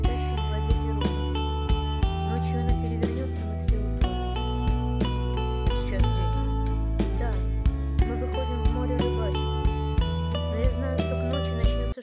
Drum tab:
CC |x-----|------|------|------|
RD |-xxxxx|xxxxxx|xxxxxx|xxxxxx|
SD |--oo--|---oo-|--oo--|---oo-|
BD |o-o--o|o-o--o|o-o--o|o----o|

CC |------|------|
RD |xxxxxx|xxxxxx|
SD |--oo--|---o--|
BD |o-o--o|o-o--o|